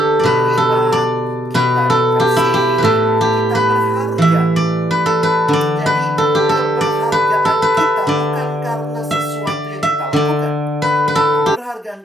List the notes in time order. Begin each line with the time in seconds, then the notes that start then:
Already playing: D3 G4 A4 B4 D5
0.19 D5
0.23 B2 B4
0.58 A4
0.92 D5
1.54 B2 B4
1.90 A4
2.20 G4
2.36 E4
2.54 G4
2.78 B4
2.83 A2 A4
3.21 G4
3.55 B4
4.18 E3 E5
4.56 D5
4.91 B4
5.06 A4
5.23 B4
5.48 D3
5.53 D5
5.86 B4
6.18 A4
6.35 G4
6.49 A4
6.81 D5
7.12 B4
7.45 A4
7.62 B4
7.77 E5
8.07 D3 D5
9.11 E5
9.47 D5
9.83 E5
10.13 D3 D5
10.82 B4
11.08 B4
11.15 A4
11.46 G4